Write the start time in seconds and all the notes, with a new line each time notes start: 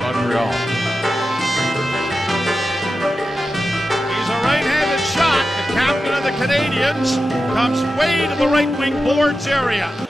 Already playing: B3 G4 B4 B5
0.13 B2 G3 D4 D5 D6, cowbell, low agogo, short guiro, maracas
0.31 cowbell, high conga, low agogo, long guiro, claves, maracas
0.48 F4 G4 G5 G6, high conga, maracas
0.67 A2 G4, cowbell, high conga, low timbale, low agogo, short guiro, maracas
0.85 E4 E5 E6, low agogo, short guiro, maracas
1.02 C3 G3 G4 A4 G5, cowbell, high conga, low agogo, long guiro, claves, maracas
1.21 C4 C5 C6, high conga, maracas
1.39 C5, cowbell, high conga, low agogo, short guiro, maracas
1.56 E2 E3 E4 E5 E6, high conga, low conga, low agogo, short guiro, claves, maracas
1.74 C5, cowbell, high conga, low conga, long guiro, maracas
1.92 E3 G3 G4 G5, high conga, low agogo, maracas
2.10 G2 A4, cowbell, high conga, low agogo, short guiro, claves, maracas
2.28 G3 B3 G4 B4 B5, cowbell, high conga, short guiro, maracas
2.46 F3 G3 G4 G5, cowbell, high conga, low agogo, long guiro, maracas
2.64 high conga, low agogo, claves, maracas
2.82 B3 B4 B5, cowbell, high conga, short guiro, maracas
3.00 D2 G3 D4 D5 D6, cowbell, low agogo, short guiro, maracas
3.18 cowbell, high conga, low agogo, long guiro, claves, maracas
3.36 F4 G4 G5 G6, high conga, maracas
3.54 A1 G4, cowbell, high conga, low timbale, low agogo, short guiro, maracas
3.72 E4 E5 E6, low agogo, short guiro, maracas
3.90 C3 G3 G4 A4 G5, cowbell, high conga, low agogo, long guiro, claves, maracas
4.08 C4 A4 C5 C6, high conga, maracas
4.25 cowbell, high conga, low agogo, short guiro, maracas
4.43 E2 E3 E4 E5 E6, high conga, low conga, low agogo, short guiro, claves, maracas
4.61 G4, cowbell, long guiro, maracas
4.79 E3 G3 G4 G5, high conga, low agogo, maracas
4.97 G2 A4, cowbell, high conga, low agogo, short guiro, claves, maracas
5.15 G3 B3 B4 B5, cowbell, high conga, short guiro, maracas
5.33 F3 G3 G4 G5, cowbell, high conga, low agogo, long guiro, maracas
5.51 high conga, low agogo, claves, maracas
5.68 B3 B4 B5, cowbell, high bongo, high conga, short guiro, maracas
5.86 D2 G3 D4 D5 D6, cowbell, high timbale, low agogo, short guiro, maracas
6.05 cowbell, high bongo, high conga, high timbale, low agogo, long guiro, claves, maracas
6.23 G4 G5 G6, low bongo, high conga, high timbale, maracas
6.40 A1, cowbell, high conga, low timbale, low agogo, short guiro, maracas
6.58 E4 E5 E6, low bongo, high conga, low timbale, low agogo, short guiro, maracas
6.76 cowbell, high conga, low agogo, long guiro, claves
6.94 C4 G4 G5 G6, high conga
7.12 cowbell, high conga, low agogo, short guiro
7.30 A2 B3 E4 E5 E6, high conga, low conga, low agogo, short guiro, claves
7.48 C4 C5 C6, cowbell, high conga, long guiro
7.66 E4 E5 E6, high conga, low agogo
7.83 G2, cowbell, high conga, low agogo, short guiro, claves
8.02 G3 G4 G5, cowbell, high conga, short guiro
8.19 G3 G4 G5, cowbell, high conga, low agogo, long guiro
8.38 D4, high conga, low agogo, claves
8.55 B3 B4 B5, cowbell, high conga, short guiro
8.73 G2 C4 G4 G5 G6, cowbell, low agogo, short guiro
8.91 D4, cowbell, high conga, low agogo, long guiro, claves
9.09 G2 D4 D5 D6, high conga
9.26 A2 G4 G5 G6, cowbell, high conga, low timbale, low agogo, short guiro
9.44 E4 E5 E6, high conga, low agogo, short guiro
9.62 cowbell, high conga, low agogo, long guiro, claves
9.80 G4 G5 G6, high conga
9.98 C4, cowbell, high conga, low agogo, short guiro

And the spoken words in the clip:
Montreal. He's a right handed shot. The captain of the Canadiens comes way to the right wing boards area.